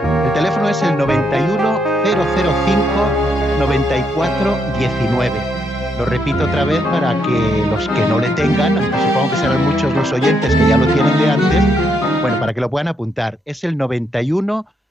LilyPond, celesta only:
\new Staff \with { instrumentName = "Celesta" } { \time 4/4 \key f \minor \tempo 4 = 116 r1 | r1 | r2. r8 e'''8 | f'''8. ees'''16 des'''8. ees'''4 f'''16 \tuplet 3/2 { ees'''4 f'''8 } |
g'''8. aes'''16 g'''8. f'''16 e'''4 r8 aes'''8 | a'''8. f'''16 ees'''8. ges'''16 g'''8 f'''8 ees'''8 f'''8 | }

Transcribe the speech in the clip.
El teléfono es el 91005 9419. Lo repito otra vez para que los que no le tengan, aunque supongo que serán muchos los oyentes que ya lo tienen de antes, bueno, para que lo puedan apuntar, es el 91